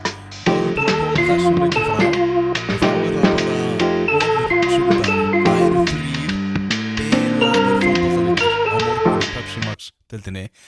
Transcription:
Already playing: tonewheel organ G1
0.05 cross-stick, closed hi-hat
0.31 open hi-hat
0.46 tonewheel organ C2, hollow-body jazz guitar F3 A3 D#4 G4, kick, ride
0.75 tonewheel organ C2 A4
0.88 tonewheel organ D#2, kick, snare, hi-hat pedal, ride
1.15 tonewheel organ F4, kick, ride
1.30 tonewheel organ F2, kick
1.57 kick
1.72 tonewheel organ D2, kick, hi-hat pedal, ride
1.76 tonewheel organ A4
1.99 tonewheel organ F4, snare
2.13 tonewheel organ C2, kick, ride
2.55 tonewheel organ A#1, kick, hi-hat pedal, ride
2.69 snare
2.82 hollow-body jazz guitar F3 A3 D#4 G4, snare, ride
2.96 tonewheel organ A1, kick
3.23 hollow-body jazz guitar F3 A3 D#4 G4, snare
3.38 tonewheel organ G1, kick, hi-hat pedal, ride
3.79 tonewheel organ F1, hollow-body jazz guitar F3 A3 D#4 G4, kick, ride
4.08 tonewheel organ A4
4.20 tonewheel organ A1, kick, hi-hat pedal, ride
4.50 tonewheel organ F4
4.62 tonewheel organ C2, kick, ride
4.90 snare
5.04 tonewheel organ G2, kick, hi-hat pedal, ride
5.08 tonewheel organ A4
5.33 tonewheel organ F4
5.45 tonewheel organ F2, hollow-body jazz guitar F3 A3 D#4 G4, kick, ride
5.87 tonewheel organ D#2, kick, hi-hat pedal, ride
6.14 ride
6.28 tonewheel organ G2, kick, ride
6.55 kick
6.70 tonewheel organ A2, kick, hi-hat pedal, ride
6.97 ride
7.12 tonewheel organ A#2, hollow-body jazz guitar C4 D4, kick, ride
7.41 tonewheel organ A#4
7.54 tonewheel organ G2, kick, hi-hat pedal, ride
7.81 tonewheel organ F4, ride
7.95 tonewheel organ F2, kick, ride
8.37 tonewheel organ G#1 A#4, kick, hi-hat pedal, ride
8.66 tonewheel organ A4
8.78 tonewheel organ F1, kick, ride
9.05 hollow-body jazz guitar F3 A3 D#4 G4
9.20 tonewheel organ G1, kick, hi-hat pedal, ride
9.62 tonewheel organ A1, kick, ride

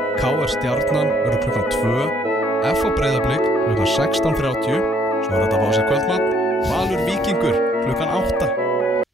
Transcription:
Already playing: bassoon G#2, french horn G#3, clarinet B4, oboe E5, flute B5
0.14 french horn B3, oboe B4, flute G#5
0.32 french horn G#3, oboe E5, flute B5
0.49 french horn B3, oboe B4, flute G#5
0.69 bassoon G#2, french horn G#3, clarinet C#5, oboe E5, flute B5
0.89 french horn B3, oboe B4, flute G#5
1.09 french horn G#3, oboe E5, flute B5
1.28 french horn B3, oboe B4, flute G#5
1.47 bassoon G#2, french horn G#3, clarinet B4, oboe E5, flute B5
1.66 french horn B3, oboe B4, flute G#5
1.86 french horn G#3, oboe E5, flute B5
2.04 french horn B3, oboe B4, flute G#5
2.23 bassoon A2, french horn E4, clarinet A4, oboe E5, flute A5
2.43 french horn C#4, oboe C#5, flute G#5
2.62 french horn E4, oboe E5, flute A5
2.81 french horn C#4, oboe C#5, flute G#5
3.00 bassoon A2, french horn E4, oboe E5, flute A5
3.19 french horn C#4, oboe C#5, flute G#5
3.38 french horn E4, clarinet F#4, oboe E5, flute A5
3.56 french horn C#4, oboe C#5, flute G#5
3.74 bassoon A2, french horn E4, clarinet E4, oboe E5, flute A5
3.95 french horn C#4, oboe C#5, flute G#5
4.13 french horn E4, clarinet G#4, oboe E5, flute A5
4.33 french horn C#4, oboe C#5, flute G#5
4.53 bassoon A2, french horn E4, clarinet A4, oboe E5, flute A5
4.73 french horn C#4, oboe C#5, flute G#5
4.93 french horn E4, oboe E5, flute A5
5.12 french horn C#4, oboe C#5, flute G#5
5.31 bassoon A2, french horn A3, clarinet C#5, oboe F#5, flute A5
5.51 french horn C#4, flute F#5, oboe A5
5.71 french horn A3, oboe F#5, flute A5
5.90 french horn C#4, flute F#5, oboe A5
6.11 bassoon A2, french horn A3, clarinet F#4, oboe F#5, flute A5
6.32 french horn C#4, flute F#5, oboe A5
6.51 french horn A3, oboe F#5, flute A5
6.71 french horn C#4, flute F#5, oboe A5
6.91 bassoon A#2, french horn A#3, clarinet A#4, oboe E5, flute A#5
7.10 french horn C#4, oboe C#5, flute G5
7.31 french horn A#3, oboe E5, flute A#5
7.51 french horn C#4, oboe C#5, flute G5
7.72 bassoon A#2, french horn A#3, oboe E5, flute A#5
7.93 french horn C#4, oboe C#5, flute G5
8.13 french horn A#3, clarinet C#5, oboe E5, flute A#5
8.34 french horn C#4, oboe C#5, flute G5
8.57 bassoon B2, french horn G#3, clarinet C#5, oboe E5, flute B5
8.80 french horn B3, oboe B4, flute G#5

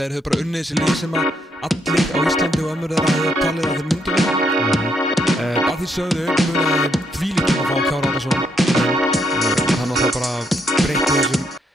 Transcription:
0.33 kick
0.77 tonewheel organ C#4 D#4 F#4 A#4, kick
0.88 snare
1.15 tonewheel organ C#4 D#4 F#4 A#4
1.71 kick
1.87 tonewheel organ C#4 D#4 F#4 A#4
1.98 snare
2.14 tonewheel organ C#4 D#4 F#4 A#4
2.25 tonewheel organ C#4 D#4 F#4 A#4
2.53 kick
2.97 tonewheel organ C#4 D#4 F#4 A#4, kick
3.08 snare
3.36 tonewheel organ C#4 D#4 F#4 C#5
3.63 tonewheel organ C#4 D#4 F#4 A#4, kick
3.91 kick
4.07 tonewheel organ C#4 D#4 F#4 A#4
4.18 snare
4.73 kick
5.17 tonewheel organ C#4 D#4 F#4 A#4, kick
5.28 snare
5.55 tonewheel organ C#4 D#4 F#4 A#4
6.11 kick
6.27 tonewheel organ C#4 D#4 F#4 A#4
6.38 snare
6.55 tonewheel organ C#4 D#4 F#4 A#4
6.65 tonewheel organ C#4 D#4 F#4 A#4
6.94 kick
7.37 tonewheel organ C#4 D#4 F#4 A#4, kick
7.48 snare
7.75 tonewheel organ C#4 D#4 F#4 C#5
8.03 tonewheel organ C#4 D#4 F#4 A#4, kick
8.31 tonewheel organ C#4 D#4 F#4 A#4, kick
8.59 snare
8.68 snare
8.75 tonewheel organ C#4 D#4 F#4 A#4, snare
9.13 kick, closed hi-hat, tambourine
9.30 tambourine
9.41 tambourine
9.57 tonewheel organ C#4 D#4 F#4 A#4, kick, closed hi-hat, tambourine
9.69 snare, closed hi-hat, tambourine
9.85 tambourine
9.95 tonewheel organ C#4 D#4 F#4 A#4, tambourine
10.13 closed hi-hat, tambourine
10.24 closed hi-hat, tambourine
10.41 tambourine
10.51 kick, tambourine
10.67 tonewheel organ C#4 D#4 F#4 A#4, closed hi-hat, tambourine
10.79 snare, closed hi-hat, tambourine
10.95 tonewheel organ C#4 D#4 F#4 A#4, tambourine
11.06 tonewheel organ C#4 D#4 F#4 A#4, tambourine
11.23 closed hi-hat, tambourine
11.34 kick, closed hi-hat, tambourine
11.51 tambourine

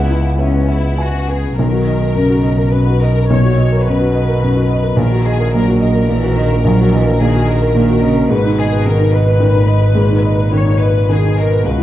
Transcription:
Already playing: grand piano C#2 F#5, double bass C#2, cello B3, violin section E4
0.09 grand piano E4
0.39 cello B3, violin section C#4, grand piano B4 E5
0.69 violin section E4, grand piano E5
0.98 violin section F#4, grand piano G#5
1.29 violin section G#4, grand piano B4
1.59 grand piano B1, double bass B1, cello D#3, violin section A#4
1.72 grand piano F#4
1.87 grand piano D#5
2.01 grand piano A#4
2.15 grand piano F#2, cello C#3
2.30 grand piano F#4
2.43 grand piano D#5
2.58 grand piano A#4
2.71 grand piano F#2, cello B2, violin section B4
2.86 grand piano F#4
3.01 violin section A#4, grand piano D#5
3.16 grand piano A#4
3.30 grand piano B1, cello A#2, violin section C#5
3.45 grand piano F#4
3.58 cello B2, grand piano D#5
3.72 grand piano A#4
3.86 grand piano F#2, violin section B4
4.00 grand piano F#4
4.14 grand piano D#5
4.28 grand piano A#4
4.42 grand piano F#2
4.56 grand piano F#4
4.69 grand piano D#5
4.82 grand piano A#4
4.96 grand piano A#1, double bass A#1, cello D#3, violin section A#4
5.12 grand piano F#4
5.24 violin section G#4, grand piano D#5
5.40 grand piano A#4
5.54 grand piano A#2, cello F#3, violin section A#4
5.68 grand piano F#4
5.80 violin section A#4, grand piano D#5
5.95 grand piano A#4
6.08 grand piano A#2, cello E3
6.23 grand piano F#4
6.36 cello D#3, grand piano D#5
6.52 grand piano A#4
6.64 grand piano A#1, cello F#3
6.80 grand piano F#4
6.93 cello E3, grand piano D#5
7.07 grand piano A#4
7.19 grand piano A#2, cello D#3, violin section G#4
7.34 grand piano F#4
7.48 violin section A#4, grand piano D#5
7.62 grand piano A#4
7.74 grand piano A#2, cello D#3
7.89 grand piano F#4
8.02 cello C#3, grand piano D#5
8.17 grand piano A#4
8.29 double bass G#1, grand piano G#2, cello B2, violin section B4
8.44 grand piano D#4
8.58 violin section G#4, grand piano D#5
8.72 grand piano B4
8.85 grand piano D#3, violin section A#4
8.99 grand piano D#4
9.12 violin section B4, grand piano D#5
9.27 grand piano B4
9.40 cello A#2, grand piano D#3
9.54 grand piano D#4
9.68 cello G#2, grand piano D#5
9.82 grand piano B4
9.95 grand piano G#2, cello A#2
10.10 grand piano D#4
10.24 grand piano D#5
10.37 grand piano B4
10.52 grand piano D#3, violin section C#5
10.66 grand piano D#4
10.79 violin section B4, grand piano D#5
10.94 grand piano B4
11.10 cello B2, grand piano D#3, violin section G#4
11.23 grand piano D#4
11.37 violin section A#4, grand piano D#5
11.51 grand piano B4
11.65 grand piano C#2, double bass C#2, violin section B4
11.78 grand piano E4

